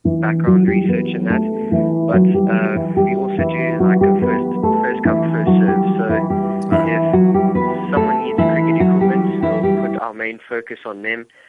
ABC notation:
X:1
M:4/4
L:1/8
Q:1/4=144
K:Em
V:1 name="Nylon-string guitar"
[E,E]2 [F,F] [G,G] [B,B]2 [A,A]2 | [E,E]2 [F,F] [G,G]2 [E,E] [G,G]2 | [E,E]2 [F,F] [G,G] [B,B]2 [A,A]2 | [E,E]2 [F,F] [G,G]2 [E,E] [G,G]2 |
[E,E]2 [F,F] [G,G] [B,B]2 [A,A]2 | [E,E]2 [F,F] [G,G]2 [E,E] [G,G]2 |]